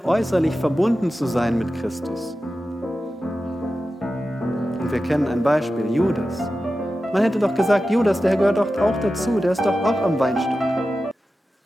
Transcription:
0.05 F1 F2
0.44 C1 C2
0.83 A3 C4 F4
1.22 F1 F2
1.62 F2
2.02 A#3 C4 E4
2.42 F2
2.82 A#3 C4 E4
3.21 F2 A3
3.62 A3 C4 F4
4.01 C2
4.41 E1 E2
4.80 F2
5.21 A#3 D4 F4
5.60 A#2
5.99 E1 E2
6.38 F2 A3 F5
6.64 D5
6.79 A3 C4 F4 C5
7.03 E5
7.18 C3 E4
7.46 F5
7.58 A#3 D4 G4 G5
7.83 F5
7.98 F2 A3
8.25 E5
8.38 A3 C4 F4 D5
8.64 C5
8.77 D2 F#3
9.18 A3 D4 F#4
9.58 G2 A#3 G5
9.85 E5
9.96 A#3 D4 F4 D5
10.24 F5
10.35 C3 E4 G5
10.61 E5
10.77 A#3 C4 E4 E5
11.04 D5

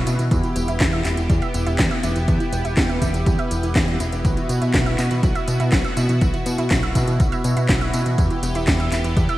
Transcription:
Already playing: B3 E4 F#4
0.07 B2 E4, closed hi-hat, tambourine
0.19 B2 E3, closed hi-hat, tambourine
0.31 E2 E3 E4 G4, kick, closed hi-hat, tambourine
0.43 E3, closed hi-hat, tambourine
0.56 E1 B3, closed hi-hat, tambourine
0.68 E1 E4, closed hi-hat, tambourine
0.80 E2 G3, kick, snare, clap, closed hi-hat, tambourine
0.93 E5, closed hi-hat, tambourine
1.05 E1 E4, clap, closed hi-hat, tambourine
1.17 E1 E3, closed hi-hat, tambourine
1.30 E2 G3, kick, closed hi-hat, tambourine
1.42 E5, closed hi-hat, tambourine
1.54 E1 B3, closed hi-hat, tambourine
1.67 E1 E4, closed hi-hat, tambourine
1.79 E2 G3, kick, snare, clap, closed hi-hat, tambourine
1.91 E5, closed hi-hat, tambourine
2.03 E1 E4, closed hi-hat, tambourine
2.16 E1 E3, closed hi-hat, tambourine
2.28 E2 E3, kick, closed hi-hat, tambourine
2.40 E3, closed hi-hat, tambourine
2.53 E1 B3, closed hi-hat, tambourine
2.65 E1 E4, closed hi-hat, tambourine
2.77 E2 G3, kick, snare, clap, closed hi-hat, tambourine
2.89 E5, closed hi-hat, tambourine
3.02 E1 E4, kick, closed hi-hat, tambourine
3.14 E1 E3, closed hi-hat, tambourine
3.26 E2 G3, kick, closed hi-hat, tambourine
3.39 E5, closed hi-hat, tambourine
3.51 E1 E3, closed hi-hat, tambourine
3.63 E1 E3, closed hi-hat, tambourine
3.76 E2 E4, kick, snare, clap, closed hi-hat, tambourine
3.88 G3, closed hi-hat, tambourine
4.00 E1 E4, closed hi-hat, tambourine
4.12 E1 B3, closed hi-hat, tambourine
4.25 B1 E3 E4 F#4, kick, closed hi-hat, tambourine
4.37 E3, closed hi-hat, tambourine
4.49 B2 B3, closed hi-hat, tambourine
4.62 B2 E4, closed hi-hat, tambourine
4.74 B1 F#3, kick, snare, clap, closed hi-hat, tambourine
4.86 E5, closed hi-hat, tambourine
4.98 B2 E4, clap, closed hi-hat, tambourine
5.11 B2 E3, closed hi-hat, tambourine
5.23 B1 F#3, kick, closed hi-hat, tambourine
5.35 E5, closed hi-hat, tambourine
5.48 B2 B3, closed hi-hat, tambourine
5.60 B2 E4, closed hi-hat, tambourine
5.72 B1 F#3, kick, snare, clap, closed hi-hat, tambourine
5.84 E5, closed hi-hat, tambourine
5.97 B2 E4, closed hi-hat, tambourine
6.09 B2 E3, closed hi-hat, tambourine
6.21 B1 E3, kick, closed hi-hat, tambourine
6.34 E3, closed hi-hat, tambourine
6.46 B2 B3, closed hi-hat, tambourine
6.58 B2 E4, closed hi-hat, tambourine
6.71 B1 F#3, kick, snare, clap, closed hi-hat, tambourine
6.83 E5, closed hi-hat, tambourine
6.95 B2 E4, kick, closed hi-hat, tambourine
7.07 B2 E3, closed hi-hat, tambourine
7.20 B1 F#3, kick, closed hi-hat, tambourine
7.32 E5, closed hi-hat, tambourine
7.44 B2 B3, closed hi-hat, tambourine
7.57 B2 E4, closed hi-hat, tambourine
7.69 B1 F#3, kick, snare, clap, closed hi-hat, tambourine
7.81 E5, closed hi-hat, tambourine
7.94 B2 E4, closed hi-hat, tambourine
8.06 B2 E3, closed hi-hat, tambourine
8.18 E2 E3 B3 G4, kick, closed hi-hat, tambourine
8.31 E3, closed hi-hat, tambourine
8.43 E1 B3, closed hi-hat, tambourine
8.55 E1 E4, closed hi-hat, tambourine
8.67 E2 G3, kick, snare, clap, closed hi-hat, tambourine
8.80 E5, closed hi-hat, tambourine
8.92 E1 E4, clap, closed hi-hat, tambourine
9.04 E1 E3, closed hi-hat, tambourine
9.17 E2 G3, kick, closed hi-hat, tambourine
9.29 E5, closed hi-hat, tambourine

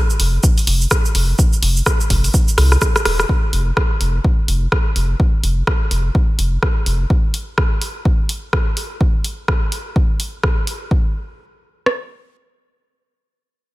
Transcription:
0.10 cabasa
0.20 F1, open hi-hat
0.43 kick, cabasa
0.58 open hi-hat, cabasa
0.67 F1, open hi-hat
0.81 cabasa
0.91 kick, cross-stick, cabasa
1.05 cabasa
1.15 F1, open hi-hat
1.39 kick, cabasa
1.53 cabasa
1.62 F1, open hi-hat
1.77 cabasa
1.86 kick, cross-stick, cabasa
2.00 cabasa
2.10 F1, kick, open hi-hat
2.24 open hi-hat, cabasa
2.34 kick, cabasa
2.48 cabasa
2.58 C2, cross-stick, open hi-hat
2.72 cross-stick, cabasa
2.82 kick, cross-stick, cabasa
2.96 cross-stick, cabasa
3.05 D#1, cross-stick, open hi-hat
3.20 cross-stick, cabasa
3.29 kick
3.53 F1, open hi-hat
3.77 kick, cross-stick
4.01 F1, open hi-hat
4.24 kick
4.48 F1, open hi-hat
4.72 kick, cross-stick
4.96 F1, open hi-hat
5.20 kick
5.43 F1, open hi-hat
5.67 kick, cross-stick
5.91 F1, open hi-hat
6.15 kick
6.39 F1, open hi-hat
6.63 kick, cross-stick
6.86 F1, open hi-hat
7.10 kick
7.34 open hi-hat
7.58 kick, cross-stick
7.82 open hi-hat
8.05 kick
8.29 open hi-hat
8.53 kick, cross-stick
8.77 open hi-hat
9.01 kick
9.24 open hi-hat
9.48 kick, cross-stick
9.72 open hi-hat
9.96 kick
10.20 open hi-hat
10.44 kick, cross-stick
10.67 open hi-hat
10.91 kick
11.86 cross-stick

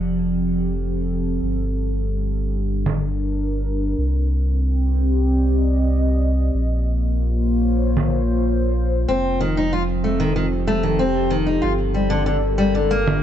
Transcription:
Already playing: F1 F3 C4 G4
0.02 A4
1.42 G1 G3
2.27 D4
2.58 A#4
2.86 low conga
3.98 C2 C4
4.24 G4
5.14 D5 D#5
6.53 A#1 A#3
6.69 F4
6.98 C5
7.27 C#5
7.97 low conga
9.08 F1 F3 C4
9.26 C4
9.41 D#3
9.57 D#4
9.73 F4
9.94 A4
10.04 A3
10.20 D#3 G4
10.36 D#3
10.67 A3
10.83 D#3
10.99 C4
11.30 D#3
11.47 D#4
11.62 G1 G3 F4
11.94 G3
12.10 D3 A#4
12.26 D3
12.44 D4
12.58 G3
12.75 D3
12.91 A#3
13.07 low conga

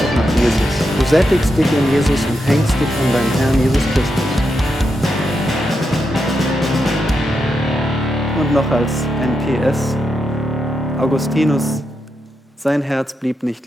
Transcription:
Already playing: D1 D2 A2 D3 D5
0.15 D1, floor tom
0.28 snare
0.37 D1 D2 A2 D3, kick, crash
0.58 G1 G2 D3 G3, kick, open hi-hat
0.80 snare, open hi-hat
0.99 C2 C3 G3 C4, kick, open hi-hat
1.19 D1 D2 A2 D3, kick, open hi-hat
1.42 D1 D2 A2, kick, open hi-hat
1.62 G1 G2 D3 G3, snare, open hi-hat
1.86 open hi-hat
2.04 D1 D2 A2 D3, kick, open hi-hat
2.26 muted overdriven electric guitar stroke, muted picked electric bass stroke, open hi-hat
2.47 D1 D2 A2, snare, open hi-hat
2.69 C2 C3 G3 C4, kick, open hi-hat
2.90 open hi-hat
3.11 open hi-hat
3.32 D1 D2 A2, snare, open hi-hat
3.54 D1 D2 A2, kick, open hi-hat
3.74 D1 D2 A2 D3, kick, crash
3.95 G1 G2 D3 G3, kick, open hi-hat
4.16 snare, open hi-hat
4.38 C2 C3 G3 C4, kick, open hi-hat
4.59 D1 D2 A2 D3, kick, open hi-hat
4.80 D1 D2 A2, kick, open hi-hat
5.02 G1 G2 D3 G3, snare, open hi-hat
5.25 open hi-hat
5.47 D1 D2 A2 D3, snare
5.69 muted picked electric bass stroke, muted overdriven electric guitar stroke, snare
5.81 snare
5.91 D1 D2 A2, snare
6.14 C2 C3 G3 C4, snare
6.28 snare
6.39 snare
6.62 snare
6.73 snare
6.85 G#1 G#2 D#3 G#3, snare
7.09 D1 D2 A2 D3, kick, crash

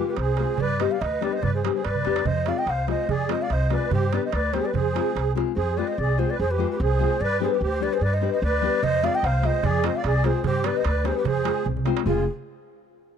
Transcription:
Already playing: G#3 C4 F4
0.00 G#4
0.07 G4 B4, darbuka tek
0.16 C2 G#4 C5, darbuka tek
0.28 darbuka tek
0.37 G#3 C4 F4 G#4, darbuka tek
0.58 G2 B4 D5, darbuka dum
0.70 darbuka tek
0.79 G3 B3 D4 G4 C5 D#5, darbuka tek
0.91 D5 F5, darbuka tek
1.01 D2 B4 D#5, darbuka tek
1.12 darbuka tek
1.21 G3 B3 D4 G4 B4 D5, darbuka tek
1.33 C5 D#5
1.42 G2 B4 D5, darbuka dum
1.54 G#4 C5
1.64 G3 B3 D4 G4, darbuka tek
1.75 G#4 C5
1.83 G2 B4 D5, darbuka tek
1.95 darbuka dum
2.05 F2 G3 B3 D4 G4, darbuka tek
2.16 darbuka tek
2.25 F2 C5 D#5, darbuka dum
2.37 darbuka tek
2.46 G#3 C4 F4 G#4 D5 F5, darbuka tek
2.58 D#5 G5
2.66 C2 C5 F5, darbuka tek
2.78 darbuka tek
2.87 G#3 C4 F4 G#4 C5 D#5, darbuka tek
3.09 F2 G#4 D5, darbuka dum
3.19 darbuka tek
3.29 G#3 C4 F4 G#4 C5 D#5, darbuka tek
3.41 D5 F5, darbuka tek
3.50 C2 C5 D#5, darbuka tek
3.61 darbuka tek
3.70 G#3 C4 F4 G#4 B4 D5, darbuka tek
3.91 G2 G4 C5, darbuka dum
4.12 G3 B3 D4 G4 B4 D5, darbuka tek
4.23 C5 D#5, darbuka tek
4.32 D2 B4 D5, darbuka tek
4.44 darbuka tek
4.53 G3 B3 D4 G4 G#4 C5, darbuka tek
4.65 B4 D5
4.74 F2 G#4 C5, darbuka dum
4.95 G#3 C4 F4 G#4, darbuka tek
5.07 darbuka tek
5.16 C2, darbuka tek
5.28 darbuka tek
5.35 G#3 C4 F4 G#4, darbuka tek
5.48 darbuka tek
5.56 F2 G#4 C5
5.77 G#3 C4 F4 G#4 B4 C5 D5
5.88 C5 D#5
5.98 C2 G#4 D5
6.18 G#3 C4 F4 G#4 C5
6.30 B4 D5
6.40 F2 G#4 C5
6.51 G4 B4
6.58 G#3 C4 F4 G#4 C5
6.71 G4 B4
6.80 C2 G#4 C5
6.99 G#3 C4 F4 G#4 C5
7.20 G2 B4 D5
7.40 G3 B3 D4 G4 G#4 B4 C5
7.52 G4 B4
7.61 D2 G4 C5
7.80 G3 B3 D4 G4 B4 D5
7.93 G#4 C5
8.01 G2 B4 D5
8.14 C5 D#5
8.21 G3 B3 D4 G4 B4
8.33 C5 D#5
8.42 D2 B4 D5
8.61 G3 B3 D4 G4 B4
8.83 F2 C5 D#5, darbuka dum
8.94 darbuka tek
9.02 G#3 C4 F4 G#4 C5 D5 F5, darbuka tek
9.14 D#5 G5, darbuka tek
9.23 C2 C5 F5, darbuka tek
9.34 darbuka tek
9.42 G#3 C4 F4 G#4 C5 D#5, darbuka tek
9.63 F2 G#4 D5, darbuka dum
9.74 darbuka tek
9.83 G#3 C4 F4 G#4 C5 D#5, darbuka tek
9.95 D5 F5, darbuka tek
10.04 C2 G#4 D5, darbuka tek
10.23 G#3 C4 F4 G#4 C5, darbuka tek
10.44 G2 G4 C5, darbuka dum
10.55 darbuka tek
10.63 G3 B3 D4 G4 B4 D5, darbuka tek
10.75 C5 D#5, darbuka tek
10.84 D2 B4 D5, darbuka tek
10.94 darbuka tek
11.04 G3 B3 D4 G4 G#4 B4 C5, darbuka tek
11.17 G4 B4
11.24 F2 G#4 C5, darbuka dum
11.44 G#3 C4 F4 G#4 C5, darbuka tek
11.65 C2, darbuka dum
11.77 darbuka dum
11.85 G#3 C4 F4 G#4 C5, darbuka tek
11.97 darbuka tek
12.06 F1 G#3 C4 F4 G#4, darbuka dum

